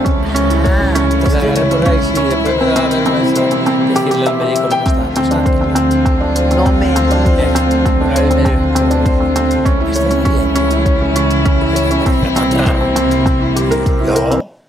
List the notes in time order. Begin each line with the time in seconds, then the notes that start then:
Already playing: A3
0.04 C#2 C#3 E3 G3 C#4 E4, kick, closed hi-hat
0.35 C#4, closed hi-hat
0.50 E4, closed hi-hat
0.64 C#5, kick, closed hi-hat
0.80 C#4
0.95 C#4, closed hi-hat
1.11 closed hi-hat
1.25 C#4, kick, closed hi-hat
1.41 E4
1.56 C#5, closed hi-hat
1.71 C#4, closed hi-hat
1.86 C#4, kick, closed hi-hat
2.15 C#4, closed hi-hat
2.31 E4, closed hi-hat
2.45 C3 E3 G3 A#3 C5, closed hi-hat
2.61 C4
2.76 C4, closed hi-hat
2.91 closed hi-hat
3.06 C4, closed hi-hat
3.21 E4
3.36 C5, closed hi-hat
3.51 C4, closed hi-hat
3.66 C4, closed hi-hat
3.96 G4, closed hi-hat
4.11 G4, closed hi-hat
4.26 E5, closed hi-hat
4.41 G4
4.56 closed hi-hat
4.71 G5, closed hi-hat
4.86 D2 D3 F3 A3 C4 F4, kick, closed hi-hat
5.16 C4, closed hi-hat
5.31 D4, closed hi-hat
5.45 C5, kick, closed hi-hat
5.61 C4
5.75 C4, closed hi-hat
5.91 closed hi-hat
6.05 C4, kick, closed hi-hat
6.21 D4
6.36 C5, closed hi-hat
6.51 C4, closed hi-hat
6.66 C4, kick, closed hi-hat
6.96 C4, closed hi-hat
7.11 D4, closed hi-hat
7.25 C5, kick, closed hi-hat
7.40 C4
7.55 C4, closed hi-hat
7.71 closed hi-hat
7.85 C4, kick, closed hi-hat
8.01 D4
8.15 C5, closed hi-hat
8.30 C4, closed hi-hat
8.45 C4, kick, closed hi-hat
8.75 C4, closed hi-hat
8.90 D4, closed hi-hat
9.05 C5, kick, closed hi-hat
9.20 C4
9.36 C4, closed hi-hat
9.51 closed hi-hat
9.65 C#2 C#3 E3 G3 C#4 E4, kick, closed hi-hat
9.80 E4
9.96 C#5, closed hi-hat
10.10 C#4, closed hi-hat
10.25 C#4, kick, closed hi-hat
10.55 C#4, closed hi-hat
10.70 E4, closed hi-hat
10.86 C#5, kick, closed hi-hat
11.01 C#4
11.16 C#4, closed hi-hat
11.31 closed hi-hat
11.46 C#4, kick, closed hi-hat
11.61 E4
11.76 C#5, closed hi-hat
11.91 C#4, closed hi-hat
12.05 C2 C3 A#3 C4, kick, closed hi-hat
12.36 C4, closed hi-hat
12.51 E4, closed hi-hat
12.66 C5, kick, closed hi-hat
12.81 C4
12.96 C4, closed hi-hat
13.11 closed hi-hat
13.26 C4, kick, closed hi-hat
13.41 E4
13.56 G4, closed hi-hat
13.71 A#4, closed hi-hat
13.86 kick, closed hi-hat
14.00 E4
14.15 A#4, closed hi-hat
14.31 C4, closed hi-hat